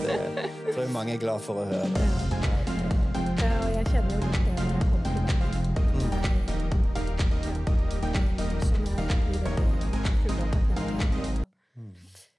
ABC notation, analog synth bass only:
X:1
M:4/4
L:1/16
Q:1/4=126
K:Fm
V:1 name="Analog synth bass" clef=bass
z16 | F,,,3 F,,,3 F,,,4 F,,,3 F,,,3 | F,,,3 F,,,3 F,,,4 F,,,3 F,,,3 | E,,,3 E,,,3 E,,,4 E,,,3 E,,,3 |
E,,,3 E,,,3 E,,,4- E,,, E,,, E,,,3 E,,, | A,,,3 A,,,3 A,,,4 A,,,3 A,,,3 |]